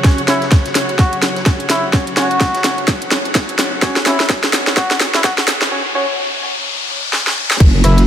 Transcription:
0.00 5.67 C#3 medium
0.00 5.67 F#3 medium
0.00 5.67 F#4 medium
0.00 5.71 F#4 medium
0.00 5.68 C#5 medium
0.00 5.71 C#5 medium
0.00 5.71 F#5 medium
0.04 0.21 C#4 medium
0.04 0.21 F#4 medium
0.04 0.21 C#5 loud
0.04 kick loud
0.04 snare medium
0.04 closed hi-hat medium
0.04 ride medium
0.04 riser medium
0.18 closed hi-hat medium
0.27 0.39 C#4 medium
0.27 0.47 E4 medium
0.27 0.39 F#4 medium
0.27 0.39 C#5 loud
0.27 snare medium
0.27 open hi-hat loud
0.27 ride medium
0.42 snare medium
0.42 closed hi-hat soft
0.51 kick loud
0.51 snare loud
0.51 snare medium
0.51 closed hi-hat medium
0.51 ride loud
0.66 snare soft
0.66 closed hi-hat medium
0.75 snare medium
0.75 open hi-hat loud
0.75 ride medium
0.89 closed hi-hat soft
0.99 1.18 F#4 medium
0.99 kick loud
0.99 snare medium
0.99 closed hi-hat medium
0.99 ride medium
1.13 closed hi-hat medium
1.22 snare medium
1.22 open hi-hat loud
1.22 ride medium
1.36 snare medium
1.36 closed hi-hat soft
1.46 kick loud
1.46 snare loud
1.46 snare medium
1.46 closed hi-hat medium
1.46 ride medium
1.60 closed hi-hat soft
1.69 1.89 E4 medium
1.69 snare medium
1.69 open hi-hat loud
1.69 ride medium
1.93 2.05 C#4 medium
1.93 2.05 F#4 medium
1.93 2.05 C#5 medium
1.93 kick loud
1.93 snare medium
1.93 closed hi-hat medium
1.93 ride medium
2.07 closed hi-hat medium
2.17 2.28 C#4 medium
2.17 2.28 F#4 medium
2.17 2.84 F#4 loud
2.17 2.28 C#5 loud
2.17 snare medium
2.17 open hi-hat loud
2.17 ride medium
2.31 closed hi-hat soft
2.40 kick loud
2.40 snare loud
2.40 snare medium
2.40 closed hi-hat medium
2.40 ride medium
2.55 snare medium
2.55 closed hi-hat medium
2.64 snare medium
2.64 open hi-hat loud
2.64 ride medium
2.78 closed hi-hat soft
2.88 kick loud
2.88 snare medium
2.88 closed hi-hat medium
2.88 ride medium
3.02 closed hi-hat medium
3.11 snare medium
3.11 open hi-hat loud
3.11 ride medium
3.25 closed hi-hat soft
3.34 kick loud
3.34 snare medium
3.34 snare loud
3.34 closed hi-hat medium
3.34 ride medium
3.49 closed hi-hat medium
3.59 snare medium
3.59 open hi-hat loud
3.59 ride medium
3.82 3.99 C#4 loud
3.82 3.99 F#4 medium
3.82 3.99 C#5 loud
3.82 kick loud
3.82 snare medium
3.82 closed hi-hat medium
3.82 ride medium
3.96 snare medium
3.96 closed hi-hat medium
4.06 4.17 C#4 medium
4.06 4.25 E4 medium
4.06 4.17 F#4 medium
4.06 4.17 C#5 loud
4.06 snare loud
4.06 open hi-hat loud
4.06 ride medium
4.20 snare medium
4.20 closed hi-hat soft
4.29 kick loud
4.29 snare loud
4.29 snare medium
4.29 closed hi-hat medium
4.29 ride medium
4.44 snare medium
4.44 closed hi-hat medium
4.53 snare loud
4.53 open hi-hat loud
4.53 ride medium
4.67 snare medium
4.67 closed hi-hat soft
4.77 4.96 F#4 medium
4.77 kick loud
4.77 snare loud
4.77 closed hi-hat medium
4.77 ride medium
4.91 snare medium
4.91 closed hi-hat medium
5.00 snare loud
5.00 open hi-hat loud
5.00 ride medium
5.14 5.22 E4 loud
5.14 snare medium
5.14 closed hi-hat soft
5.24 5.33 F#4 medium
5.24 kick loud
5.24 snare loud
5.24 closed hi-hat medium
5.24 ride medium
5.38 5.44 F#4 medium
5.38 snare medium
5.38 closed hi-hat medium
5.48 snare loud
5.48 open hi-hat loud
5.48 ride medium
5.62 snare medium
5.71 5.83 C#4 medium
5.71 5.83 F#4 medium
5.71 5.83 C#5 medium
5.95 6.06 C#4 loud
5.95 6.06 F#4 medium
5.95 6.06 C#5 loud
7.13 snare medium
7.27 snare medium
7.51 snare medium
7.60 7.82 F#1 loud
7.60 8.06 F#3 medium
7.60 8.06 C#4 medium
7.60 8.06 F#4 loud
7.60 kick loud
7.60 closed hi-hat medium
7.60 crash loud
7.60 ride medium
7.60 downlifter medium
7.84 8.06 F#1 loud
7.84 8.03 E4 loud
7.84 cross-stick medium
7.84 open hi-hat loud
7.84 ride medium
7.98 snare medium
7.98 closed hi-hat medium

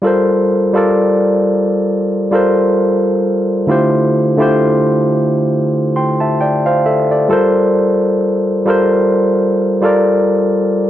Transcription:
0.02 0.68 G3 medium
0.02 0.69 F4 medium
0.02 0.70 A4 medium
0.02 0.70 A#4 medium
0.07 0.71 C5 medium
0.73 2.21 G3 medium
0.73 2.21 F4 medium
0.73 2.22 A4 medium
0.73 2.22 A#4 medium
0.78 2.23 D5 medium
2.31 3.59 G3 medium
2.31 3.60 F4 medium
2.31 3.60 A4 medium
2.31 3.61 A#4 medium
2.35 3.61 C5 medium
3.67 4.33 D3 medium
3.67 4.33 A3 medium
3.67 4.34 E4 medium
3.67 4.34 F4 medium
3.67 4.34 G4 medium
3.71 4.35 C5 medium
4.37 5.85 D3 medium
4.37 5.85 A3 medium
4.37 5.85 E4 medium
4.37 5.86 F4 medium
4.37 5.86 G4 medium
4.42 5.87 C5 medium
5.96 6.20 G5 soft
5.96 6.20 C6 soft
6.20 6.40 E5 soft
6.20 6.39 A5 medium
6.41 6.65 D5 soft
6.41 6.65 G5 medium
6.66 6.85 C5 medium
6.66 6.85 F5 medium
6.86 7.10 A4 soft
6.86 7.10 E5 medium
7.11 7.29 A4 soft
7.11 7.54 D5 medium
7.29 8.58 G3 medium
7.29 8.58 F4 medium
7.29 8.59 A4 medium
7.29 8.60 A#4 medium
7.33 8.60 C5 medium
8.65 9.74 G3 medium
8.65 9.75 F4 medium
8.65 9.75 A4 medium
8.65 9.76 A#4 medium
8.70 9.76 C5 medium
9.81 10.87 G3 medium
9.81 10.87 F4 medium
9.81 10.88 A4 medium
9.81 10.88 A#4 medium
9.86 10.89 D5 medium

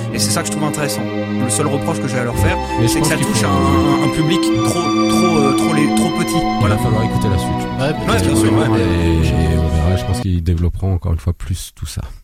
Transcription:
0.00 0.11 G3 medium
0.00 0.10 G4 soft
0.00 0.11 C#5 medium
0.10 0.79 G#1 soft
0.10 2.31 G#2 medium
0.10 2.27 G#3 medium
0.10 2.31 D#4 medium
0.10 2.27 G4 medium
0.10 1.91 C5 medium
0.10 2.27 C5 medium
2.30 3.00 C2 medium
2.30 4.48 C3 medium
2.30 4.49 G3 medium
2.30 6.74 E4 medium
2.30 4.49 G4 medium
2.30 6.74 C5 medium
2.30 3.00 A5 medium
3.03 3.40 B5 medium
3.39 4.51 C6 medium
4.50 5.23 A1 soft
4.50 6.73 A2 medium
4.50 6.74 A3 medium
4.50 7.91 F#4 medium
4.50 5.61 D6 loud
5.63 6.77 C6 medium
6.76 7.51 B1 soft
6.76 7.92 B2 soft
6.76 7.93 F#3 soft
6.76 7.95 D#4 soft
6.76 7.95 B4 medium
6.76 7.53 B5 medium
7.54 7.94 F#5 medium
7.94 8.73 C2 soft
7.94 9.20 C3 soft
7.94 9.20 A3 soft
7.94 9.18 E4 soft
7.94 9.20 A4 soft
7.94 8.77 E5 medium
8.77 9.20 D5 soft
9.19 10.02 B1 soft
9.19 10.23 B2 soft
9.19 10.23 F#3 soft
9.19 10.23 B3 soft
9.19 10.23 F#4 soft
9.19 10.23 B4 soft
9.19 10.23 D#5 medium

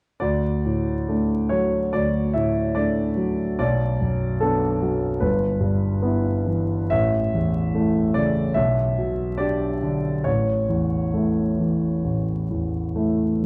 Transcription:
0.20 1.90 D2 soft
0.20 1.51 D5 medium
0.65 1.35 A2 soft
1.08 1.48 A3 soft
1.08 1.48 D4 soft
1.49 2.19 F#3 soft
1.49 1.93 C#5 medium
1.93 3.56 D2 soft
1.93 2.35 D5 medium
2.33 3.01 A2 soft
2.33 2.75 E5 medium
2.75 3.14 A3 soft
2.75 3.14 D4 soft
2.75 3.57 D5 medium
3.17 3.59 F#3 soft
3.59 5.20 B1 medium
3.59 4.43 D5 medium
4.01 4.68 F#2 soft
4.40 4.79 B3 soft
4.40 4.80 D4 soft
4.40 5.22 A4 medium
4.82 5.23 F#3 soft
5.20 6.88 G1 soft
5.20 6.92 B4 medium
5.60 6.29 G2 soft
6.02 6.44 B3 soft
6.02 6.44 E4 soft
6.46 6.92 E3 soft
6.90 8.51 A1 medium
6.90 8.14 E5 medium
7.35 7.99 E2 soft
7.74 8.11 A3 soft
7.74 8.12 E4 soft
8.14 8.57 C#3 soft
8.14 8.56 D5 medium
8.54 10.22 B1 soft
8.54 9.39 E5 medium
8.98 9.66 B2 soft
9.38 9.78 D4 soft
9.38 9.78 G4 soft
9.38 10.25 D5 medium
9.83 10.26 D3 soft
10.24 12.02 A1 soft
10.24 12.97 C#5 medium
10.69 11.42 E2 soft
11.14 11.56 A3 soft
11.14 11.56 E4 soft
11.59 12.33 E3 soft
12.04 13.45 A1 soft
12.51 13.25 E2 soft
12.95 13.39 A3 soft
12.95 13.39 E4 soft

